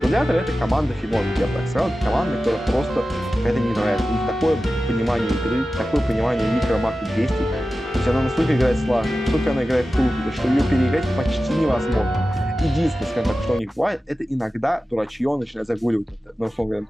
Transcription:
0.00 0.33 B1 medium
0.00 0.60 B3 loud
0.00 0.60 F4 medium
0.00 0.60 A4 loud
0.00 kick medium
0.00 ride medium
0.05 snare loud
0.47 0.62 B1 medium
0.47 snare soft
0.47 ride medium
0.69 0.99 G1 loud
0.69 kick medium
0.69 snare soft
0.69 ride medium
1.12 1.27 G1 medium
1.12 1.69 B3 medium
1.12 1.70 F4 medium
1.12 1.70 G4 medium
1.12 snare soft
1.12 ride medium
1.35 1.64 B1 medium
1.35 kick loud
1.35 snare loud
1.35 ride medium
1.77 1.93 C#2 medium
1.77 snare soft
1.77 ride medium
1.82 2.26 F5 loud
2.01 2.46 D2 loud
2.01 2.40 C4 medium
2.01 2.40 E4 medium
2.01 2.40 F#4 medium
2.01 kick medium
2.01 snare soft
2.01 ride medium
2.25 2.45 D5 medium
2.44 2.55 C5 medium
2.44 2.56 D5 medium
2.44 2.70 F5 medium
2.44 snare soft
2.44 ride medium
2.56 3.24 C4 medium
2.56 3.24 E4 medium
2.56 3.24 F#4 medium
2.67 2.96 D2 medium
2.67 2.92 D5 medium
2.67 kick medium
2.67 snare loud
2.67 ride medium
2.91 3.11 C5 loud
3.10 3.26 F#2 medium
3.10 3.33 C5 medium
3.10 snare soft
3.10 ride medium
3.33 3.62 A2 medium
3.33 3.58 A#4 medium
3.33 kick medium
3.33 snare soft
3.33 ride medium
3.57 3.79 C5 medium
3.75 3.91 A2 medium
3.75 4.33 C4 medium
3.75 4.33 E4 medium
3.75 4.33 F#4 medium
3.75 4.63 F#4 loud
3.75 snare soft
3.75 ride medium
3.98 4.28 A2 medium
3.98 kick loud
3.98 snare loud
3.98 ride medium
4.41 4.57 F#2 medium
4.41 snare soft
4.41 ride medium
4.64 4.93 C2 loud
4.64 5.03 D4 medium
4.64 5.03 E4 medium
4.64 5.03 A#4 loud
4.64 kick medium
4.64 snare soft
4.64 ride medium
5.06 5.23 G2 medium
5.06 snare soft
5.06 ride medium
5.18 5.87 D4 medium
5.18 5.87 E4 medium
5.18 5.87 A#4 loud
5.29 5.59 E2 medium
5.29 kick medium
5.29 snare loud
5.29 ride medium
5.72 5.88 E2 medium
5.72 snare soft
5.72 ride medium
5.78 5.87 B4 medium
5.78 5.84 C#5 medium
5.78 7.04 E5 loud
5.96 6.26 C2 medium
5.96 kick medium
5.96 snare soft
5.96 ride medium
6.39 6.55 C2 medium
6.39 6.97 D4 medium
6.39 6.97 E4 medium
6.39 6.97 A#4 medium
6.39 snare soft
6.39 ride medium
6.62 6.92 E2 medium
6.62 kick loud
6.62 snare loud
6.62 ride medium
7.05 7.21 G2 medium
7.05 snare soft
7.05 ride medium
7.09 7.29 D5 loud
7.28 7.74 G1 medium
7.28 7.67 B3 medium
7.28 7.67 F4 medium
7.28 7.67 A4 medium
7.28 7.51 A4 loud
7.28 kick medium
7.28 snare soft
7.28 ride medium
7.52 7.59 C4 medium
7.52 7.59 E4 medium
7.52 9.46 G4 loud
7.71 snare soft
7.71 ride medium
7.83 8.51 B3 medium
7.83 8.51 F4 medium
7.83 8.51 A4 medium
7.94 8.24 G1 medium
7.94 kick medium
7.94 snare loud
7.94 ride medium
8.37 8.53 B1 loud
8.37 snare soft
8.37 ride medium
8.60 8.90 D2 loud
8.60 kick medium
8.60 snare soft
8.60 ride medium
9.03 9.19 D2 loud
9.03 9.61 B3 medium
9.03 9.61 F4 medium
9.03 9.61 G4 loud
9.03 snare soft
9.03 ride medium
9.26 9.56 D2 medium
9.26 kick loud
9.26 snare loud
9.26 ride loud
9.70 9.85 E2 medium
9.70 snare soft
9.70 ride medium
9.93 10.22 D2 loud
9.93 10.32 C4 loud
9.93 10.32 E4 medium
9.93 10.32 F#4 loud
9.93 kick medium
9.93 snare soft
9.93 ride medium
10.36 10.52 A2 medium
10.36 10.46 C5 medium
10.36 10.46 D5 medium
10.36 11.02 F5 loud
10.36 snare soft
10.36 ride medium
10.48 11.16 E3 medium
10.48 11.16 C4 medium
10.48 11.16 F#4 medium
10.59 10.89 F#2 loud
10.59 kick medium
10.59 snare loud
10.59 ride medium
11.03 11.18 F#2 loud
11.03 11.51 D5 loud
11.03 snare soft
11.03 ride medium
11.26 11.55 D2 loud
11.26 kick medium
11.26 snare medium
11.49 11.70 C5 medium
11.49 snare medium
11.69 11.84 D2 medium
11.69 12.26 C4 medium
11.69 12.26 E4 medium
11.69 12.27 F#4 medium
11.69 11.92 A#4 loud
11.92 12.21 F#2 medium
11.92 11.99 B4 medium
11.92 12.00 D5 medium
11.92 12.61 F#5 loud
11.92 kick loud
11.92 mid tom medium
12.15 mid tom loud
12.35 12.51 A1 medium
12.35 floor tom medium
12.58 13.03 G1 medium
12.58 13.04 F5 loud
12.58 kick medium
12.58 snare soft
12.58 crash medium
13.02 13.24 D5 loud
13.02 snare soft
13.02 ride medium
13.25 13.54 G1 medium
13.25 13.59 C#5 loud
13.25 kick medium
13.25 snare loud
13.25 ride medium

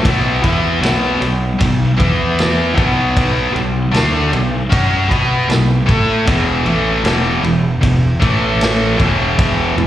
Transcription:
0.03 0.41 B1 medium
0.03 0.41 B2 loud
0.03 0.42 F#3 loud
0.03 0.42 B3 loud
0.03 kick loud
0.03 ride loud
0.42 0.80 E2 medium
0.42 0.81 E3 medium
0.42 0.81 B3 medium
0.42 0.81 E4 medium
0.42 kick medium
0.42 ride medium
0.81 1.18 B1 medium
0.81 1.19 B2 medium
0.81 1.19 F#3 medium
0.81 1.20 B3 loud
0.81 snare loud
0.81 ride loud
1.20 1.57 B1 medium
1.20 1.52 B2 medium
1.20 1.52 F#3 medium
1.20 ride medium
1.59 1.97 B1 medium
1.59 1.91 B2 medium
1.59 1.91 F#3 medium
1.59 kick loud
1.59 ride loud
1.98 2.73 E2 medium
1.98 2.74 E3 medium
1.98 2.74 B3 medium
1.98 2.75 E4 loud
1.98 kick loud
1.98 ride medium
2.39 snare loud
2.39 ride medium
2.74 3.51 B1 medium
2.74 3.52 B2 medium
2.74 3.52 F#3 medium
2.74 3.53 B3 medium
2.74 kick loud
2.74 ride medium
3.17 kick loud
3.17 ride loud
3.53 3.91 B1 medium
3.53 3.85 B2 medium
3.53 3.85 F#3 medium
3.53 ride medium
3.92 4.30 D2 medium
3.92 4.30 D3 medium
3.92 4.30 A3 medium
3.92 4.31 D4 loud
3.92 ride medium
3.96 snare loud
4.31 4.69 B1 medium
4.31 4.63 B2 medium
4.31 4.63 F#3 medium
4.31 ride medium
4.70 5.08 F#2 medium
4.70 5.08 F#3 medium
4.70 5.08 C#4 loud
4.70 5.08 F#4 loud
4.70 kick loud
4.70 ride medium
5.09 5.47 B2 medium
5.09 5.47 B3 medium
5.09 5.47 F#4 medium
5.09 5.48 B4 loud
5.09 kick loud
5.09 ride medium
5.47 5.85 B1 medium
5.47 5.79 B2 medium
5.47 5.80 F#3 medium
5.47 snare loud
5.47 ride medium
5.86 6.25 A2 medium
5.86 6.25 A3 medium
5.86 6.25 E4 medium
5.86 6.25 A4 loud
5.86 kick loud
5.86 ride medium
6.25 6.63 E1 medium
6.25 6.63 E2 loud
6.25 6.63 B2 loud
6.25 6.63 E3 loud
6.25 kick loud
6.25 ride medium
6.63 7.02 A1 medium
6.63 7.02 A2 medium
6.63 7.03 E3 medium
6.63 7.03 A3 loud
6.63 ride medium
7.04 7.40 E1 medium
7.04 7.42 E2 medium
7.04 7.42 B2 loud
7.04 7.42 E3 loud
7.04 snare loud
7.04 ride medium
7.43 7.79 E1 medium
7.43 7.74 E2 medium
7.43 7.75 B2 medium
7.43 ride medium
7.82 8.19 E1 medium
7.82 8.13 E2 medium
7.82 8.13 B2 medium
7.82 kick loud
7.82 ride loud
8.20 8.95 A1 loud
8.20 8.97 A2 medium
8.20 8.97 E3 loud
8.20 8.98 A3 medium
8.20 kick loud
8.20 ride medium
8.61 snare loud
8.61 ride loud
8.98 9.73 E1 medium
8.98 9.75 E2 medium
8.98 9.75 B2 medium
8.98 9.75 E3 loud
8.98 kick loud
8.98 ride medium
9.39 kick loud
9.39 ride loud
9.76 9.87 E1 medium
9.76 9.87 E2 medium
9.76 9.87 B2 medium
9.76 ride medium

